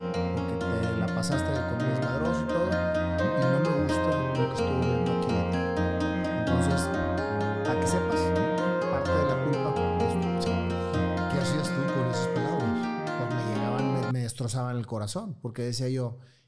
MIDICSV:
0, 0, Header, 1, 5, 480
1, 0, Start_track
1, 0, Key_signature, -4, "minor"
1, 0, Tempo, 470588
1, 1340, Time_signature, 11, 3, 24, 8
1, 14392, End_track
2, 0, Start_track
2, 0, Title_t, "Glockenspiel"
2, 0, Program_c, 0, 9
2, 2722, Note_on_c, 0, 91, 61
2, 3303, Note_off_c, 0, 91, 0
2, 5654, Note_on_c, 0, 92, 45
2, 6221, Note_off_c, 0, 92, 0
2, 6441, Note_on_c, 0, 91, 53
2, 6818, Note_off_c, 0, 91, 0
2, 14392, End_track
3, 0, Start_track
3, 0, Title_t, "Flugelhorn"
3, 0, Program_c, 1, 56
3, 0, Note_on_c, 1, 68, 78
3, 138, Note_off_c, 1, 68, 0
3, 2286, Note_on_c, 1, 72, 77
3, 2503, Note_off_c, 1, 72, 0
3, 2510, Note_on_c, 1, 72, 87
3, 2744, Note_off_c, 1, 72, 0
3, 2756, Note_on_c, 1, 75, 89
3, 3209, Note_off_c, 1, 75, 0
3, 3259, Note_on_c, 1, 72, 83
3, 3933, Note_off_c, 1, 72, 0
3, 3986, Note_on_c, 1, 72, 92
3, 4424, Note_off_c, 1, 72, 0
3, 4467, Note_on_c, 1, 70, 80
3, 4539, Note_off_c, 1, 70, 0
3, 4628, Note_on_c, 1, 70, 50
3, 4721, Note_on_c, 1, 68, 68
3, 4736, Note_off_c, 1, 70, 0
3, 5662, Note_off_c, 1, 68, 0
3, 6613, Note_on_c, 1, 65, 77
3, 6967, Note_on_c, 1, 67, 70
3, 6983, Note_off_c, 1, 65, 0
3, 7094, Note_on_c, 1, 65, 74
3, 7110, Note_off_c, 1, 67, 0
3, 7331, Note_on_c, 1, 68, 79
3, 7346, Note_off_c, 1, 65, 0
3, 7687, Note_off_c, 1, 68, 0
3, 7694, Note_on_c, 1, 68, 71
3, 7807, Note_on_c, 1, 70, 80
3, 7822, Note_off_c, 1, 68, 0
3, 8045, Note_off_c, 1, 70, 0
3, 8063, Note_on_c, 1, 70, 95
3, 8775, Note_on_c, 1, 72, 86
3, 8790, Note_off_c, 1, 70, 0
3, 9019, Note_on_c, 1, 73, 94
3, 9035, Note_off_c, 1, 72, 0
3, 9252, Note_off_c, 1, 73, 0
3, 9256, Note_on_c, 1, 72, 93
3, 9557, Note_off_c, 1, 72, 0
3, 9557, Note_on_c, 1, 72, 53
3, 9615, Note_on_c, 1, 70, 83
3, 9631, Note_off_c, 1, 72, 0
3, 9754, Note_on_c, 1, 68, 88
3, 9769, Note_off_c, 1, 70, 0
3, 10344, Note_on_c, 1, 67, 75
3, 10359, Note_off_c, 1, 68, 0
3, 10471, Note_on_c, 1, 65, 69
3, 10486, Note_off_c, 1, 67, 0
3, 10692, Note_off_c, 1, 65, 0
3, 10698, Note_on_c, 1, 65, 74
3, 11543, Note_off_c, 1, 65, 0
3, 11582, Note_on_c, 1, 73, 67
3, 11658, Note_on_c, 1, 72, 94
3, 11673, Note_off_c, 1, 73, 0
3, 12384, Note_on_c, 1, 70, 81
3, 12399, Note_off_c, 1, 72, 0
3, 12623, Note_on_c, 1, 68, 78
3, 12638, Note_off_c, 1, 70, 0
3, 12858, Note_on_c, 1, 67, 73
3, 12874, Note_off_c, 1, 68, 0
3, 13344, Note_on_c, 1, 65, 71
3, 13359, Note_off_c, 1, 67, 0
3, 13833, Note_on_c, 1, 68, 74
3, 13848, Note_off_c, 1, 65, 0
3, 14380, Note_off_c, 1, 68, 0
3, 14392, End_track
4, 0, Start_track
4, 0, Title_t, "Guzheng"
4, 0, Program_c, 2, 107
4, 0, Note_on_c, 2, 58, 57
4, 0, Note_on_c, 2, 60, 63
4, 0, Note_on_c, 2, 63, 71
4, 0, Note_on_c, 2, 65, 67
4, 0, Note_on_c, 2, 68, 74
4, 137, Note_off_c, 2, 58, 0
4, 141, Note_on_c, 2, 58, 74
4, 377, Note_on_c, 2, 61, 57
4, 438, Note_off_c, 2, 60, 0
4, 614, Note_off_c, 2, 65, 0
4, 618, Note_on_c, 2, 65, 72
4, 757, Note_off_c, 2, 63, 0
4, 800, Note_off_c, 2, 68, 0
4, 842, Note_off_c, 2, 65, 0
4, 846, Note_on_c, 2, 65, 76
4, 1095, Note_off_c, 2, 65, 0
4, 1099, Note_on_c, 2, 65, 70
4, 1342, Note_on_c, 2, 63, 84
4, 1582, Note_off_c, 2, 65, 0
4, 1586, Note_on_c, 2, 65, 64
4, 1828, Note_off_c, 2, 63, 0
4, 1832, Note_on_c, 2, 63, 67
4, 2058, Note_off_c, 2, 65, 0
4, 2062, Note_on_c, 2, 65, 70
4, 2290, Note_off_c, 2, 65, 0
4, 2294, Note_on_c, 2, 65, 59
4, 2537, Note_off_c, 2, 63, 0
4, 2542, Note_on_c, 2, 63, 63
4, 2771, Note_off_c, 2, 65, 0
4, 2775, Note_on_c, 2, 65, 76
4, 2999, Note_off_c, 2, 63, 0
4, 3003, Note_on_c, 2, 63, 60
4, 3244, Note_off_c, 2, 63, 0
4, 3248, Note_on_c, 2, 63, 71
4, 3332, Note_off_c, 2, 61, 0
4, 3421, Note_off_c, 2, 58, 0
4, 3483, Note_off_c, 2, 65, 0
4, 3487, Note_on_c, 2, 65, 78
4, 3719, Note_on_c, 2, 68, 75
4, 3961, Note_off_c, 2, 63, 0
4, 3965, Note_on_c, 2, 63, 87
4, 4196, Note_off_c, 2, 63, 0
4, 4200, Note_on_c, 2, 63, 64
4, 4435, Note_on_c, 2, 60, 70
4, 4674, Note_on_c, 2, 58, 72
4, 4914, Note_off_c, 2, 58, 0
4, 4918, Note_on_c, 2, 58, 64
4, 5159, Note_off_c, 2, 60, 0
4, 5163, Note_on_c, 2, 60, 68
4, 5392, Note_off_c, 2, 58, 0
4, 5396, Note_on_c, 2, 58, 75
4, 5638, Note_off_c, 2, 60, 0
4, 5642, Note_on_c, 2, 60, 66
4, 5875, Note_off_c, 2, 63, 0
4, 5879, Note_on_c, 2, 63, 71
4, 6038, Note_off_c, 2, 68, 0
4, 6060, Note_off_c, 2, 65, 0
4, 6119, Note_off_c, 2, 63, 0
4, 6123, Note_on_c, 2, 63, 78
4, 6364, Note_off_c, 2, 63, 0
4, 6368, Note_on_c, 2, 63, 72
4, 6597, Note_on_c, 2, 61, 86
4, 6658, Note_off_c, 2, 60, 0
4, 6838, Note_on_c, 2, 65, 71
4, 7071, Note_off_c, 2, 63, 0
4, 7075, Note_on_c, 2, 63, 66
4, 7314, Note_off_c, 2, 65, 0
4, 7318, Note_on_c, 2, 65, 70
4, 7548, Note_off_c, 2, 65, 0
4, 7552, Note_on_c, 2, 65, 68
4, 7797, Note_off_c, 2, 63, 0
4, 7801, Note_on_c, 2, 63, 70
4, 8038, Note_off_c, 2, 65, 0
4, 8042, Note_on_c, 2, 65, 75
4, 8277, Note_off_c, 2, 63, 0
4, 8281, Note_on_c, 2, 63, 64
4, 8518, Note_off_c, 2, 63, 0
4, 8523, Note_on_c, 2, 63, 72
4, 8676, Note_off_c, 2, 58, 0
4, 8744, Note_off_c, 2, 65, 0
4, 8748, Note_on_c, 2, 65, 75
4, 8991, Note_on_c, 2, 68, 73
4, 9229, Note_off_c, 2, 65, 0
4, 9233, Note_on_c, 2, 65, 88
4, 9472, Note_off_c, 2, 65, 0
4, 9476, Note_on_c, 2, 65, 63
4, 9553, Note_off_c, 2, 61, 0
4, 9720, Note_on_c, 2, 60, 67
4, 9957, Note_on_c, 2, 58, 67
4, 10194, Note_off_c, 2, 58, 0
4, 10198, Note_on_c, 2, 58, 67
4, 10422, Note_off_c, 2, 60, 0
4, 10426, Note_on_c, 2, 60, 64
4, 10665, Note_off_c, 2, 58, 0
4, 10669, Note_on_c, 2, 58, 76
4, 10907, Note_off_c, 2, 60, 0
4, 10911, Note_on_c, 2, 60, 64
4, 11149, Note_off_c, 2, 63, 0
4, 11153, Note_on_c, 2, 63, 73
4, 11310, Note_off_c, 2, 68, 0
4, 11390, Note_off_c, 2, 65, 0
4, 11394, Note_on_c, 2, 65, 73
4, 11633, Note_off_c, 2, 65, 0
4, 11637, Note_on_c, 2, 65, 72
4, 11876, Note_off_c, 2, 65, 0
4, 11880, Note_on_c, 2, 65, 77
4, 12114, Note_off_c, 2, 63, 0
4, 12118, Note_on_c, 2, 63, 65
4, 12369, Note_off_c, 2, 65, 0
4, 12373, Note_on_c, 2, 65, 59
4, 12599, Note_off_c, 2, 63, 0
4, 12603, Note_on_c, 2, 63, 66
4, 12845, Note_off_c, 2, 65, 0
4, 12849, Note_on_c, 2, 65, 62
4, 13087, Note_on_c, 2, 67, 64
4, 13325, Note_off_c, 2, 65, 0
4, 13329, Note_on_c, 2, 65, 73
4, 13566, Note_off_c, 2, 63, 0
4, 13570, Note_on_c, 2, 63, 56
4, 13822, Note_on_c, 2, 61, 63
4, 13883, Note_off_c, 2, 60, 0
4, 13949, Note_off_c, 2, 58, 0
4, 14060, Note_on_c, 2, 60, 67
4, 14121, Note_off_c, 2, 61, 0
4, 14302, Note_off_c, 2, 65, 0
4, 14306, Note_on_c, 2, 65, 67
4, 14392, Note_off_c, 2, 60, 0
4, 14392, Note_off_c, 2, 63, 0
4, 14392, Note_off_c, 2, 65, 0
4, 14392, Note_off_c, 2, 67, 0
4, 14392, End_track
5, 0, Start_track
5, 0, Title_t, "Cello"
5, 0, Program_c, 3, 42
5, 145, Note_on_c, 3, 41, 79
5, 344, Note_off_c, 3, 41, 0
5, 623, Note_on_c, 3, 41, 76
5, 822, Note_off_c, 3, 41, 0
5, 980, Note_on_c, 3, 53, 70
5, 1179, Note_off_c, 3, 53, 0
5, 1340, Note_on_c, 3, 41, 77
5, 1737, Note_off_c, 3, 41, 0
5, 1817, Note_on_c, 3, 48, 75
5, 2115, Note_off_c, 3, 48, 0
5, 2170, Note_on_c, 3, 39, 67
5, 2570, Note_off_c, 3, 39, 0
5, 2655, Note_on_c, 3, 41, 74
5, 2953, Note_off_c, 3, 41, 0
5, 3016, Note_on_c, 3, 41, 78
5, 3374, Note_on_c, 3, 53, 75
5, 3389, Note_off_c, 3, 41, 0
5, 3572, Note_off_c, 3, 53, 0
5, 3855, Note_on_c, 3, 41, 75
5, 4051, Note_off_c, 3, 41, 0
5, 4209, Note_on_c, 3, 48, 72
5, 4606, Note_off_c, 3, 48, 0
5, 4685, Note_on_c, 3, 41, 77
5, 4885, Note_off_c, 3, 41, 0
5, 5050, Note_on_c, 3, 53, 74
5, 5347, Note_off_c, 3, 53, 0
5, 5407, Note_on_c, 3, 41, 88
5, 5606, Note_off_c, 3, 41, 0
5, 5888, Note_on_c, 3, 41, 82
5, 6086, Note_off_c, 3, 41, 0
5, 6238, Note_on_c, 3, 53, 79
5, 6440, Note_off_c, 3, 53, 0
5, 6605, Note_on_c, 3, 41, 91
5, 7002, Note_off_c, 3, 41, 0
5, 7084, Note_on_c, 3, 41, 80
5, 7382, Note_off_c, 3, 41, 0
5, 7440, Note_on_c, 3, 44, 75
5, 7840, Note_off_c, 3, 44, 0
5, 7907, Note_on_c, 3, 41, 74
5, 8212, Note_off_c, 3, 41, 0
5, 8277, Note_on_c, 3, 41, 78
5, 8636, Note_on_c, 3, 53, 74
5, 8651, Note_off_c, 3, 41, 0
5, 8838, Note_off_c, 3, 53, 0
5, 9108, Note_on_c, 3, 41, 72
5, 9214, Note_off_c, 3, 41, 0
5, 9231, Note_on_c, 3, 41, 89
5, 9436, Note_off_c, 3, 41, 0
5, 9476, Note_on_c, 3, 48, 71
5, 9878, Note_off_c, 3, 48, 0
5, 9953, Note_on_c, 3, 41, 84
5, 10158, Note_off_c, 3, 41, 0
5, 10320, Note_on_c, 3, 53, 68
5, 10622, Note_off_c, 3, 53, 0
5, 10677, Note_on_c, 3, 41, 85
5, 10880, Note_off_c, 3, 41, 0
5, 11158, Note_on_c, 3, 41, 76
5, 11362, Note_off_c, 3, 41, 0
5, 11516, Note_on_c, 3, 53, 78
5, 11721, Note_off_c, 3, 53, 0
5, 11883, Note_on_c, 3, 53, 78
5, 12086, Note_off_c, 3, 53, 0
5, 12359, Note_on_c, 3, 53, 71
5, 12765, Note_off_c, 3, 53, 0
5, 12839, Note_on_c, 3, 58, 82
5, 13046, Note_off_c, 3, 58, 0
5, 13200, Note_on_c, 3, 51, 70
5, 13607, Note_off_c, 3, 51, 0
5, 13692, Note_on_c, 3, 56, 65
5, 14096, Note_off_c, 3, 56, 0
5, 14169, Note_on_c, 3, 53, 64
5, 14392, Note_off_c, 3, 53, 0
5, 14392, End_track
0, 0, End_of_file